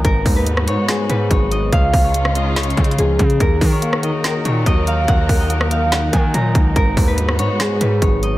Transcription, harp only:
X:1
M:4/4
L:1/16
Q:1/4=143
K:Ebm
V:1 name="Harp"
B3 c3 d2 A2 c2 d2 e2 | f3 d3 e2 d4 A2 z2 | B3 d3 e2 B2 d2 e2 f2 | g3 e3 f2 g2 a2 b4 |
B3 c3 d2 A2 c2 d2 e2 |]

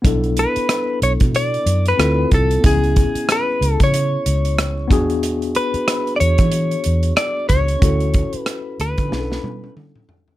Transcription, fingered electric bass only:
X:1
M:4/4
L:1/16
Q:"Swing 16ths" 1/4=93
K:Bdor
V:1 name="Fingered electric bass" clef=bass
B,,,3 z3 B,,, B,,3 F,,2 D,,2 =C,,2 | C,,3 z3 C,, C,3 C,,4 E,,2- | E,,3 z3 E,, E,3 E,,2 z2 C,,2 | D,,3 z3 D,, D, B,,,2 B,,2 z4 |]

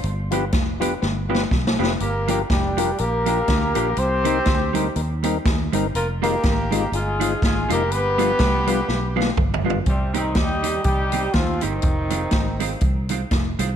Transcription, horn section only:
X:1
M:4/4
L:1/8
Q:"Swing" 1/4=122
K:Cm
V:1 name="Horn section"
z8 | [B,GB] [B,GB] [G,DG]2 [B,GB]4 | [CGc]4 z4 | [B,FB] [B,GB]3 [A,FA]2 [A,FA] [B,GB] |
[=B,G=B]6 z2 | [C,G,C] [E,CE] [G,EG]2 [G,EG]2 [F,CF] [C,E,CE]- | [C,E,CE]4- [C,E,CE] z3 |]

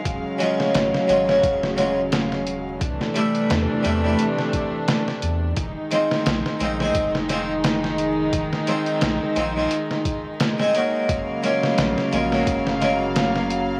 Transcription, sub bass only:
X:1
M:4/4
L:1/8
Q:"Swing 16ths" 1/4=87
K:Fphr
V:1 name="Sub bass" clef=bass
E,,, z A,,, A,,, E,,,4 | C,, z =E,, E,, z3 E,, | F,,, z B,,, B,,, F,,,4 | F,,, z B,,, B,,, z4 |
G,,, z B,,, B,,, G,,,4 |]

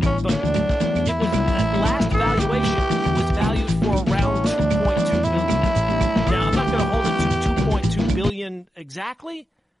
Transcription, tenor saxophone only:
X:1
M:4/4
L:1/8
Q:"Swing 16ths" 1/4=115
K:Amix
V:1 name="Tenor saxophone"
C D3 E4 | A G6 z | C D3 E4 | A G6 z |]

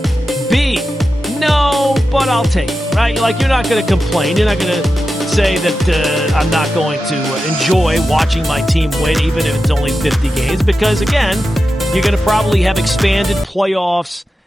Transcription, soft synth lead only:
X:1
M:4/4
L:1/8
Q:1/4=125
K:Am
V:1 name="Soft synth lead"
B c2 d2 e2 c | B c2 d2 f2 e | B c2 d2 e2 c | B c2 d2 f2 e |
d e2 e2 B2 c- | c3 z4 z | A c2 d2 e2 d |]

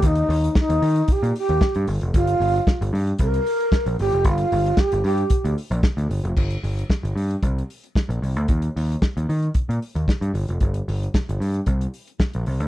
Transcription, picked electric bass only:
X:1
M:4/4
L:1/16
Q:1/4=113
K:Gm
V:1 name="Picked electric bass" clef=bass
E,,2 E,,2 z E,, E,2 z B,, z E,, z G,, G,,, F,,, | G,,,2 G,,,2 z G,,, G,,2 C,,2 z3 B,,, G,,, F,,, | G,,,2 G,,,2 z G,,, G,,2 z D,, z B,,, z D,, G,,, F,,, | G,,,2 G,,,2 z G,,, G,,2 C,,2 z3 B,,, C,, D,, |
E,,2 E,,2 z E,, E,2 z B,, z E,, z G,, G,,, F,,, | G,,,2 G,,,2 z G,,, G,,2 C,,2 z3 B,,, C,, D,, |]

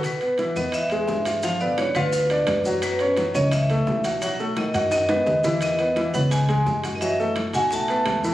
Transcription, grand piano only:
X:1
M:4/4
L:1/8
Q:1/4=172
K:E
V:1 name="Grand piano"
z [B,B] [E,E] [B,B]2 [G,G]2 [=F=f] | [=F,=F] [B,B]2 [F=f]2 [=D=d]2 [^F,^F]- | [F,F] [Cc] [F,F] [Cc]2 [A,A]2 [Ff] | [F,F] [A,A]2 [Ff]2 [B,B]2 [E,E]- |
[E,E] [B,B] [E,E] [B,B]2 [G,G]2 [Ff] | [F,F] [A,A]2 [Ff]2 [B,B]2 [E,E] |]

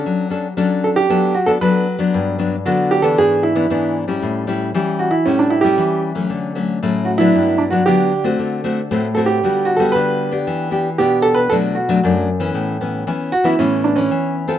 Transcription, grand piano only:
X:1
M:4/4
L:1/16
Q:1/4=115
K:D
V:1 name="Grand piano"
z6 A G3 F A B3 z | z4 F2 G A ^G2 E4 z2 | z6 F E C D E G3 z2 | z6 F E3 D F G3 z |
z6 A G3 F A B3 z | z4 G2 A B A2 F4 z2 | z6 F E C2 D C3 z2 |]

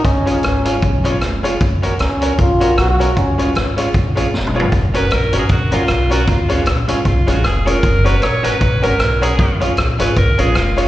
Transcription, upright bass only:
X:1
M:4/4
L:1/8
Q:"Swing" 1/4=154
K:F#
V:1 name="Upright bass" clef=bass
C,,2 G,,,2 B,,,2 E,,,2 | F,,,2 C,,2 A,,,2 B,,,2 | C,,2 G,,,2 A,,,2 E,,,2 | F,,,2 A,,, G,,, A,,, G,,, B,,,2 |
C,,2 A,,, G,,, B,,, A,,, E,,,2 | F,,,2 A,,, G,,, A,,, G,,, B,,,2 | C,,2 A,,, G,,, B,,, A,,, E,,,2 |]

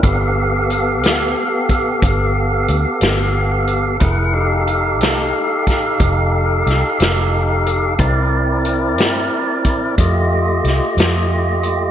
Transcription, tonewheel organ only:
X:1
M:12/8
L:1/8
Q:3/8=60
K:F
V:1 name="Tonewheel organ"
[=B,GAf]12 | [E_AB^f] [_EG=A=f]8- [EGAf]3 | [CEBd]6 [A,FG_e]6 |]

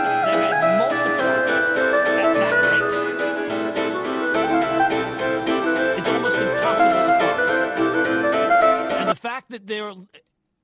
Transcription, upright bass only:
X:1
M:4/4
L:1/8
Q:"Swing" 1/4=210
K:Am
V:1 name="Upright bass" clef=bass
E,,,2 D,,2 C,,2 B,,,2 | A,,,4 G,,,2 A,,,2 | B,,,4 E,,4 | A,,2 G,, z E,,2 D,,2 |
C,,2 B,,,2 A,,,2 G,,,2 | A,,,2 B,,,2 C,,2 D,,2 | E,,2 F,,2 G,,2 B,,2 | A,,2 G,, z F,,2 E,,2 |]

